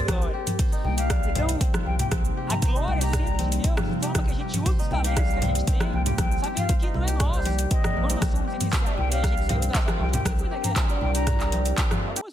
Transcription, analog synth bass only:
0, 0, Header, 1, 2, 480
1, 0, Start_track
1, 0, Key_signature, -3, "minor"
1, 0, Tempo, 508475
1, 78, Time_signature, 4, 2, 24, 8
1, 11529, End_track
2, 0, Start_track
2, 0, Title_t, "Analog synth bass"
2, 0, Program_c, 0, 38
2, 78, Note_on_c, 0, 36, 94
2, 261, Note_off_c, 0, 36, 0
2, 796, Note_on_c, 0, 36, 101
2, 1472, Note_off_c, 0, 36, 0
2, 1758, Note_on_c, 0, 36, 86
2, 1941, Note_off_c, 0, 36, 0
2, 1998, Note_on_c, 0, 36, 98
2, 2181, Note_off_c, 0, 36, 0
2, 2716, Note_on_c, 0, 36, 96
2, 3392, Note_off_c, 0, 36, 0
2, 3918, Note_on_c, 0, 36, 96
2, 4101, Note_off_c, 0, 36, 0
2, 4635, Note_on_c, 0, 36, 101
2, 5311, Note_off_c, 0, 36, 0
2, 5596, Note_on_c, 0, 36, 85
2, 5780, Note_off_c, 0, 36, 0
2, 5837, Note_on_c, 0, 36, 97
2, 6021, Note_off_c, 0, 36, 0
2, 6557, Note_on_c, 0, 36, 98
2, 7232, Note_off_c, 0, 36, 0
2, 7517, Note_on_c, 0, 34, 86
2, 7701, Note_off_c, 0, 34, 0
2, 7759, Note_on_c, 0, 36, 97
2, 7942, Note_off_c, 0, 36, 0
2, 8479, Note_on_c, 0, 36, 99
2, 9153, Note_off_c, 0, 36, 0
2, 9436, Note_on_c, 0, 36, 88
2, 9620, Note_off_c, 0, 36, 0
2, 9678, Note_on_c, 0, 36, 99
2, 9861, Note_off_c, 0, 36, 0
2, 10400, Note_on_c, 0, 36, 98
2, 11074, Note_off_c, 0, 36, 0
2, 11529, End_track
0, 0, End_of_file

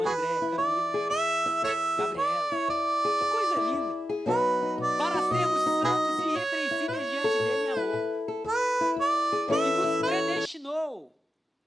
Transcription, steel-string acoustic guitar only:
0, 0, Header, 1, 2, 480
1, 0, Start_track
1, 0, Tempo, 523104
1, 50, Time_signature, 4, 2, 24, 8
1, 9593, End_track
2, 0, Start_track
2, 0, Title_t, "Steel-string acoustic guitar"
2, 0, Program_c, 0, 25
2, 0, Note_on_c, 0, 52, 55
2, 0, Note_on_c, 0, 64, 57
2, 48, Note_on_c, 0, 40, 62
2, 380, Note_off_c, 0, 64, 0
2, 383, Note_on_c, 0, 64, 53
2, 502, Note_off_c, 0, 40, 0
2, 533, Note_on_c, 0, 40, 72
2, 862, Note_on_c, 0, 68, 61
2, 986, Note_off_c, 0, 40, 0
2, 1014, Note_on_c, 0, 40, 65
2, 1327, Note_off_c, 0, 64, 0
2, 1338, Note_on_c, 0, 64, 61
2, 1468, Note_off_c, 0, 40, 0
2, 1489, Note_on_c, 0, 40, 61
2, 1811, Note_off_c, 0, 68, 0
2, 1822, Note_on_c, 0, 68, 53
2, 1947, Note_off_c, 0, 40, 0
2, 1963, Note_off_c, 0, 64, 0
2, 1963, Note_off_c, 0, 68, 0
2, 1968, Note_on_c, 0, 40, 68
2, 1988, Note_off_c, 0, 52, 0
2, 2310, Note_on_c, 0, 64, 50
2, 2427, Note_off_c, 0, 40, 0
2, 2460, Note_on_c, 0, 40, 70
2, 2796, Note_on_c, 0, 68, 60
2, 2914, Note_off_c, 0, 40, 0
2, 2943, Note_on_c, 0, 40, 69
2, 3260, Note_off_c, 0, 64, 0
2, 3271, Note_on_c, 0, 64, 52
2, 3396, Note_off_c, 0, 40, 0
2, 3422, Note_on_c, 0, 40, 60
2, 3746, Note_off_c, 0, 68, 0
2, 3757, Note_on_c, 0, 68, 58
2, 3875, Note_off_c, 0, 40, 0
2, 3891, Note_off_c, 0, 64, 0
2, 3893, Note_off_c, 0, 68, 0
2, 3908, Note_on_c, 0, 47, 63
2, 3915, Note_on_c, 0, 54, 47
2, 3920, Note_on_c, 0, 59, 52
2, 3929, Note_on_c, 0, 63, 56
2, 3935, Note_on_c, 0, 66, 58
2, 4233, Note_off_c, 0, 63, 0
2, 4244, Note_on_c, 0, 63, 49
2, 4358, Note_off_c, 0, 47, 0
2, 4386, Note_on_c, 0, 47, 69
2, 4707, Note_off_c, 0, 66, 0
2, 4718, Note_on_c, 0, 66, 58
2, 4837, Note_off_c, 0, 47, 0
2, 4873, Note_on_c, 0, 47, 74
2, 5184, Note_off_c, 0, 63, 0
2, 5195, Note_on_c, 0, 63, 57
2, 5320, Note_off_c, 0, 47, 0
2, 5346, Note_on_c, 0, 47, 61
2, 5664, Note_off_c, 0, 66, 0
2, 5675, Note_on_c, 0, 66, 51
2, 5796, Note_off_c, 0, 47, 0
2, 5811, Note_off_c, 0, 63, 0
2, 5813, Note_off_c, 0, 54, 0
2, 5814, Note_off_c, 0, 59, 0
2, 5830, Note_off_c, 0, 66, 0
2, 5831, Note_on_c, 0, 45, 63
2, 6157, Note_on_c, 0, 64, 46
2, 6277, Note_off_c, 0, 45, 0
2, 6314, Note_on_c, 0, 45, 67
2, 6644, Note_on_c, 0, 69, 62
2, 6758, Note_off_c, 0, 45, 0
2, 6788, Note_on_c, 0, 45, 72
2, 7122, Note_off_c, 0, 64, 0
2, 7125, Note_on_c, 0, 64, 53
2, 7234, Note_off_c, 0, 45, 0
2, 7276, Note_on_c, 0, 45, 63
2, 7588, Note_off_c, 0, 69, 0
2, 7599, Note_on_c, 0, 69, 59
2, 7717, Note_off_c, 0, 45, 0
2, 7730, Note_off_c, 0, 69, 0
2, 7748, Note_on_c, 0, 40, 67
2, 8078, Note_off_c, 0, 64, 0
2, 8082, Note_on_c, 0, 64, 48
2, 8192, Note_off_c, 0, 40, 0
2, 8225, Note_on_c, 0, 40, 72
2, 8556, Note_on_c, 0, 68, 54
2, 8669, Note_off_c, 0, 40, 0
2, 8686, Note_off_c, 0, 68, 0
2, 8688, Note_off_c, 0, 64, 0
2, 8697, Note_on_c, 0, 45, 76
2, 8703, Note_on_c, 0, 52, 59
2, 8714, Note_on_c, 0, 61, 59
2, 8719, Note_on_c, 0, 64, 60
2, 8726, Note_on_c, 0, 69, 68
2, 9016, Note_off_c, 0, 64, 0
2, 9027, Note_on_c, 0, 64, 63
2, 9144, Note_off_c, 0, 45, 0
2, 9173, Note_on_c, 0, 45, 66
2, 9493, Note_off_c, 0, 69, 0
2, 9504, Note_on_c, 0, 69, 63
2, 9593, Note_off_c, 0, 45, 0
2, 9593, Note_off_c, 0, 52, 0
2, 9593, Note_off_c, 0, 61, 0
2, 9593, Note_off_c, 0, 64, 0
2, 9593, Note_off_c, 0, 69, 0
2, 9593, End_track
0, 0, End_of_file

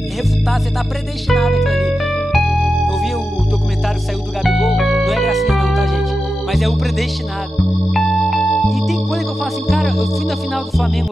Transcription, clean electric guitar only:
0, 0, Header, 1, 2, 480
1, 0, Start_track
1, 0, Tempo, 701098
1, 1604, Time_signature, 12, 3, 24, 8
1, 7584, End_track
2, 0, Start_track
2, 0, Title_t, "Clean electric guitar"
2, 0, Program_c, 0, 27
2, 887, Note_on_c, 0, 71, 106
2, 1118, Note_off_c, 0, 71, 0
2, 1136, Note_on_c, 0, 73, 92
2, 1363, Note_off_c, 0, 73, 0
2, 1370, Note_on_c, 0, 74, 88
2, 1600, Note_off_c, 0, 74, 0
2, 1606, Note_on_c, 0, 80, 99
2, 3017, Note_off_c, 0, 80, 0
2, 3051, Note_on_c, 0, 78, 101
2, 3280, Note_off_c, 0, 78, 0
2, 3282, Note_on_c, 0, 73, 85
2, 3516, Note_off_c, 0, 73, 0
2, 3536, Note_on_c, 0, 71, 88
2, 3761, Note_on_c, 0, 67, 94
2, 3763, Note_off_c, 0, 71, 0
2, 4460, Note_off_c, 0, 67, 0
2, 5449, Note_on_c, 0, 81, 95
2, 5679, Note_off_c, 0, 81, 0
2, 5702, Note_on_c, 0, 81, 99
2, 5925, Note_off_c, 0, 81, 0
2, 7584, End_track
0, 0, End_of_file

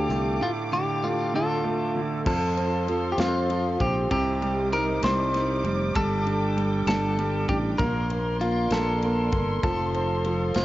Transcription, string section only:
0, 0, Header, 1, 2, 480
1, 0, Start_track
1, 0, Tempo, 615385
1, 321, Time_signature, 6, 3, 24, 8
1, 8304, End_track
2, 0, Start_track
2, 0, Title_t, "String section"
2, 0, Program_c, 0, 48
2, 0, Note_on_c, 0, 69, 69
2, 0, Note_on_c, 0, 77, 65
2, 0, Note_on_c, 0, 86, 82
2, 1732, Note_off_c, 0, 69, 0
2, 1733, Note_off_c, 0, 77, 0
2, 1735, Note_off_c, 0, 86, 0
2, 1761, Note_on_c, 0, 69, 75
2, 1765, Note_on_c, 0, 77, 68
2, 1766, Note_on_c, 0, 84, 80
2, 3189, Note_off_c, 0, 69, 0
2, 3191, Note_off_c, 0, 77, 0
2, 3191, Note_off_c, 0, 84, 0
2, 3208, Note_on_c, 0, 75, 66
2, 3209, Note_on_c, 0, 86, 84
2, 3211, Note_on_c, 0, 72, 73
2, 4631, Note_off_c, 0, 75, 0
2, 4633, Note_off_c, 0, 72, 0
2, 4639, Note_on_c, 0, 69, 73
2, 4643, Note_on_c, 0, 79, 70
2, 6055, Note_off_c, 0, 86, 0
2, 6065, Note_off_c, 0, 69, 0
2, 6067, Note_off_c, 0, 79, 0
2, 6082, Note_on_c, 0, 58, 73
2, 6082, Note_on_c, 0, 74, 72
2, 6084, Note_on_c, 0, 84, 86
2, 7505, Note_off_c, 0, 58, 0
2, 7505, Note_off_c, 0, 74, 0
2, 7519, Note_on_c, 0, 69, 73
2, 7521, Note_on_c, 0, 77, 68
2, 8304, Note_off_c, 0, 69, 0
2, 8304, Note_off_c, 0, 77, 0
2, 8304, Note_off_c, 0, 84, 0
2, 8304, End_track
0, 0, End_of_file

